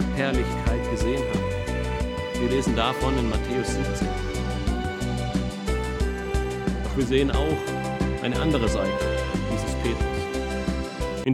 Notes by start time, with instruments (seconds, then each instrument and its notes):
Already playing: string machine F#3 B3 D4 B4 D5
0.00 analog synth bass B1, snare, closed hi-hat, shaker
0.17 closed hi-hat, shaker
0.34 analog synth bass B1, alto saxophone A4, digital synth lead A5, kick, closed hi-hat, shaker
0.50 closed hi-hat, shaker
0.67 analog synth bass B1, alto saxophone B4, digital synth lead B5, kick, closed hi-hat, shaker
0.84 shaker
1.00 analog synth bass B1, kick, closed hi-hat, shaker
1.17 closed hi-hat, shaker
1.33 analog synth bass F#1, snare, closed hi-hat, shaker
1.50 closed hi-hat, shaker
1.67 analog synth bass B1, alto saxophone A4, digital synth lead A5, closed hi-hat, shaker
1.83 closed hi-hat, shaker
2.00 analog synth bass B1, string machine G3, alto saxophone B4, digital synth lead B5, kick, closed hi-hat, shaker
2.17 closed hi-hat, mid tom
2.34 analog synth bass B1, closed hi-hat, shaker
2.50 closed hi-hat, shaker
2.67 analog synth bass B1, alto saxophone A4, digital synth lead A5, snare, closed hi-hat, shaker
2.84 closed hi-hat
3.01 analog synth bass B1, closed hi-hat, shaker
3.18 closed hi-hat, shaker
3.34 analog synth bass B1, alto saxophone G4, digital synth lead G5, kick, closed hi-hat, shaker
3.51 shaker
3.67 analog synth bass B1, closed hi-hat, shaker
3.84 closed hi-hat, shaker
4.01 analog synth bass F#1, alto saxophone F#4, digital synth lead F#5, snare, closed hi-hat, shaker
4.17 closed hi-hat, shaker
4.34 analog synth bass B1, closed hi-hat, shaker
4.50 closed hi-hat, shaker
4.67 analog synth bass B1, alto saxophone F#4, digital synth lead F#5, kick, closed hi-hat, shaker
4.84 closed hi-hat, mid tom
5.01 analog synth bass B1, closed hi-hat, shaker
5.18 closed hi-hat, shaker
5.34 analog synth bass B1, snare, closed hi-hat, shaker
5.50 closed hi-hat, shaker
5.67 analog synth bass B1, alto saxophone A4, digital synth lead A5, kick, closed hi-hat, shaker
5.84 closed hi-hat, shaker
6.00 analog synth bass B1, alto saxophone G4, digital synth lead G5, kick, closed hi-hat, shaker
6.18 shaker
6.34 analog synth bass B1, kick, closed hi-hat, shaker
6.50 closed hi-hat, shaker
6.67 analog synth bass B1, snare, closed hi-hat, shaker
6.84 closed hi-hat, shaker
7.00 analog synth bass B1, kick, closed hi-hat, shaker
7.18 closed hi-hat, shaker
7.33 analog synth bass C2, string machine G3 C4 E4 G4 E5, electric grand piano E4 G4 C5, alto saxophone G4, digital synth lead G5, kick, closed hi-hat, shaker
7.49 closed hi-hat, mid tom
7.67 analog synth bass C2, electric grand piano E4 G4 C5, closed hi-hat, shaker
7.84 electric grand piano E4 G4 C5, closed hi-hat, shaker
8.00 analog synth bass C2, electric grand piano E4 G4 C5, snare, closed hi-hat, shaker
8.17 closed hi-hat
8.34 analog synth bass C2, electric grand piano E4 G4 E5, alto saxophone B4, digital synth lead B5, closed hi-hat, shaker
8.51 closed hi-hat, shaker
8.67 analog synth bass C2, electric grand piano E4 G4 C5, alto saxophone C5, digital synth lead C6, kick, closed hi-hat, shaker
8.84 shaker
9.00 analog synth bass C2, electric grand piano E4 G4 A4, closed hi-hat, shaker
9.17 electric grand piano E4 G4 C5, closed hi-hat, shaker
9.34 analog synth bass G1, snare, closed hi-hat, shaker
9.51 electric grand piano E4 G4 E5, closed hi-hat, shaker
9.67 analog synth bass C2, closed hi-hat, shaker
9.84 electric grand piano E4 G4 A4, closed hi-hat, shaker
10.00 analog synth bass C2, electric grand piano E4 G4 C5, alto saxophone G4, digital synth lead G5, kick, closed hi-hat, shaker
10.17 closed hi-hat, mid tom
10.34 analog synth bass C2, electric grand piano E4 G4 C5, closed hi-hat, shaker
10.50 electric grand piano E4 G4 C5, closed hi-hat, shaker
10.67 analog synth bass C2, electric grand piano E4 G4 C5, snare, closed hi-hat, shaker
10.84 closed hi-hat, shaker
11.00 analog synth bass C2, electric grand piano E4 G4 E5, alto saxophone B4, digital synth lead B5, kick, closed hi-hat, shaker
11.17 closed hi-hat, shaker